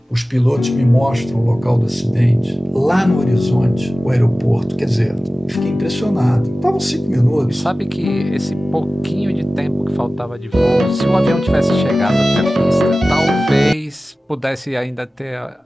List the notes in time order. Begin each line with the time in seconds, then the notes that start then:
0.55 F#1 F#3 A#3 C#4 F#4
3.04 F#3 A#3 C#4 F#4
5.54 G1 G3 B3 D4 G4
8.03 G3 B3 D4 G4
10.53 F#1 B4, davul low
10.67 davul high
10.79 F#3 A#3 C#4 F#4 C#5, davul high
10.90 davul high
10.99 C#2 C#5, davul high
11.14 davul high
11.25 F#3 A#3 C#4 F#4 B4, davul high
11.37 davul high
11.46 F#1 C#5, davul low
11.69 F#3 A#3 C#4 F#4, davul high
11.80 davul high
11.89 F#3 A#3 C#4 F#4 D5, davul high
12.00 davul high
12.08 C#2 E5, davul high
12.34 F#3 A#3 C#4 F#4, davul high
12.45 D5, davul high
12.55 F#1 C#5, davul high
12.68 davul high
12.81 F#3 A#3 C#4 F#4, davul high
12.91 E5, davul high
13.01 F#1 F#5, davul low
13.15 davul high
13.27 F#3 A#3 C#4 F#4 G5, davul high
13.38 davul high
13.48 C#2 F#5, davul high
13.61 davul high